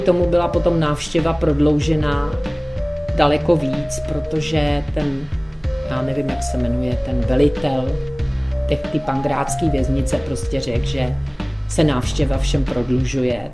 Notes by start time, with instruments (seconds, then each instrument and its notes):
Already playing: upright bass A#1, vibraphone C5
0.21 upright bass C2, kick, ride
0.41 vibraphone D5, ride
0.54 upright bass A#1, kick, ride
0.86 ride
1.05 muted upright bass stroke, snare, ride
1.18 upright bass C2, snare, hi-hat pedal, ride
1.49 ride
1.69 muted upright bass stroke, ride
1.81 upright bass G#1, vibraphone A#4, kick, ride
2.01 kick
2.12 kick, ride
2.23 vibraphone B4
2.32 vibraphone C5, muted upright bass stroke, kick, snare, ride
2.44 upright bass C2, snare, hi-hat pedal, ride
2.76 upright bass E2, vibraphone D5, kick, ride
2.97 ride
3.08 upright bass D#2, kick, ride
3.41 ride
3.59 vibraphone D#5, muted upright bass stroke, snare, ride
3.73 upright bass C2, snare, hi-hat pedal, ride
4.05 snare, ride
4.24 vibraphone A#4, muted upright bass stroke, ride
4.36 upright bass D2, ride
4.56 kick
4.67 kick, ride
4.88 kick, snare, ride
5.00 upright bass F2, snare, hi-hat pedal, ride
5.32 upright bass D#2, kick, ride
5.52 ride
5.64 upright bass D2, vibraphone C5, kick, ride
5.84 vibraphone D5
5.96 vibraphone D#5, snare, ride
6.15 muted upright bass stroke, ride
6.28 upright bass C2, vibraphone F5, snare, hi-hat pedal, ride
6.47 vibraphone D#5
6.60 vibraphone D5, ride
6.79 muted upright bass stroke
6.92 upright bass G1, vibraphone C#5, kick, ride
7.11 kick
7.22 vibraphone B4, kick, ride
7.43 kick, snare, ride
7.55 upright bass A#1, snare, hi-hat pedal, ride
7.87 upright bass C#2, vibraphone A#4, kick, ride
8.07 ride
8.19 upright bass C2, kick, ride
8.51 vibraphone D5, ride
8.70 muted upright bass stroke, snare, ride
8.83 upright bass D2, vibraphone D#5, snare, hi-hat pedal, ride
9.04 vibraphone G#5
9.15 snare, ride
9.25 vibraphone G5
9.35 muted upright bass stroke, ride
9.46 upright bass C2, vibraphone F5, ride
9.67 vibraphone D#5, kick
9.78 kick, ride
9.88 vibraphone C5
9.99 kick, snare, ride
10.10 upright bass D#2, vibraphone A#4, snare, hi-hat pedal, ride
10.43 kick, ride
10.64 ride
10.75 upright bass C#2, kick, ride
11.07 ride
11.26 muted upright bass stroke, snare, ride
11.39 upright bass G#1, snare, hi-hat pedal, ride
11.71 ride
11.91 ride
12.03 upright bass F#1, kick, ride
12.22 kick
12.33 kick, ride
12.55 kick, snare, ride
12.66 upright bass E1, snare, hi-hat pedal, ride
12.98 upright bass A1, kick, ride
13.19 ride